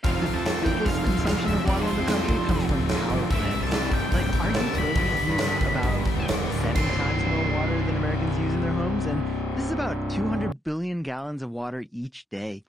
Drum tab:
CC |--------|--------|--------|--------|
HH |oooooooo|oooooooo|oooooooo|oooooooo|
SD |--o--oo-|--o---o-|--o---o-|--o---o-|
BD |o--ooo--|o--ooo--|o--ooo--|o--ooo--|

CC |x-------|--------|
HH |--------|--------|
SD |--------|--------|
BD |o-------|--------|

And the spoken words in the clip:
the biggest consumption of water in the country comes from power plants. Like our utilities use about seven times more water than Americans use in their homes. And this is about 200 billion gallons of water each day.